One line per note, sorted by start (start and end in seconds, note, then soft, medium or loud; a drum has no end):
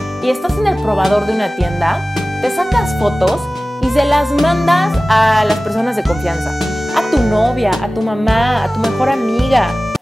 0.00 0.17 G1 medium
0.00 0.44 G2 medium
0.00 0.21 D3 soft
0.00 0.21 G3 medium
0.00 0.21 B3 medium
0.00 0.20 G4 medium
0.00 0.46 D5 medium
0.21 0.49 B3 soft
0.21 0.48 G4 medium
0.21 snare soft
0.49 1.28 D2 medium
0.49 1.03 D3 medium
0.49 0.59 D5 medium
0.49 kick loud
0.49 snare soft
0.70 0.78 G5 medium
0.77 1.06 A5 loud
0.77 snare soft
1.04 1.32 D3 soft
1.04 1.32 G3 medium
1.04 1.32 B3 medium
1.04 1.31 G4 medium
1.04 1.59 G5 loud
1.04 snare loud
1.04 hi-hat pedal medium
1.32 1.60 B3 soft
1.32 1.59 G4 medium
1.32 snare soft
1.60 2.39 G1 medium
1.60 2.66 G2 medium
1.60 2.65 G5 loud
1.60 kick medium
1.60 snare soft
1.88 snare soft
2.15 2.42 D3 medium
2.15 2.43 G3 medium
2.15 2.43 B3 medium
2.15 2.42 G4 medium
2.15 snare medium
2.15 hi-hat pedal medium
2.43 2.71 B3 soft
2.43 2.70 G4 medium
2.43 snare soft
2.65 3.28 F#5 loud
2.72 3.50 D2 medium
2.72 3.25 A2 medium
2.72 kick loud
2.72 snare soft
2.99 snare soft
3.26 3.81 B2 medium
3.26 3.82 B4 medium
3.26 snare loud
3.26 hi-hat pedal medium
3.55 snare soft
3.82 4.62 C2 loud
3.82 4.89 C3 medium
3.82 4.40 C5 medium
3.82 kick medium
3.82 snare soft
4.10 snare soft
4.38 4.92 E3 medium
4.38 4.92 G3 medium
4.38 4.92 C4 medium
4.38 4.93 E4 medium
4.38 4.96 D5 medium
4.38 snare loud
4.38 hi-hat pedal medium
4.66 snare soft
4.94 5.73 G1 medium
4.94 5.47 B2 medium
4.94 5.79 E5 medium
4.94 kick medium
4.94 snare soft
5.22 snare soft
5.50 6.03 C3 medium
5.50 snare loud
5.50 hi-hat pedal medium
5.78 6.05 G5 medium
5.78 snare soft
6.05 6.84 D2 medium
6.05 6.61 D3 medium
6.05 7.96 F#5 loud
6.05 kick loud
6.05 snare soft
6.33 snare soft
6.61 7.14 D3 medium
6.61 7.15 A3 medium
6.61 7.15 D4 medium
6.61 7.15 F#4 medium
6.61 snare medium
6.61 hi-hat pedal medium
6.88 7.17 F#4 medium
6.88 7.16 B4 medium
6.88 snare soft
7.17 7.95 A1 medium
7.17 8.22 A2 medium
7.17 7.43 F4 medium
7.17 7.44 A4 medium
7.17 kick loud
7.17 snare soft
7.45 7.99 F#4 medium
7.45 snare soft
7.72 8.25 D3 soft
7.72 8.26 A3 soft
7.72 8.26 D4 medium
7.72 8.26 F#4 medium
7.72 snare loud
7.72 hi-hat pedal medium
8.00 snare soft
8.28 9.07 G1 medium
8.28 9.34 G2 medium
8.28 8.70 B4 medium
8.28 kick loud
8.28 snare soft
8.56 snare soft
8.70 8.86 A4 medium
8.83 9.10 D3 medium
8.83 9.10 G3 medium
8.83 9.11 B3 loud
8.83 9.10 G4 loud
8.83 9.12 D5 medium
8.83 snare loud
8.83 hi-hat pedal medium
9.12 9.39 B3 medium
9.12 9.38 G4 medium
9.12 9.96 D5 loud
9.12 snare soft
9.39 9.86 A1 medium
9.39 9.92 A2 medium
9.39 kick loud
9.39 snare soft
9.53 snare soft
9.67 snare soft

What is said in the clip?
y estás en el probador de una tienda, te sacas fotos y se las mandas a las personas de confianza, a tu novia, a tu mamá, a tu mejor amiga,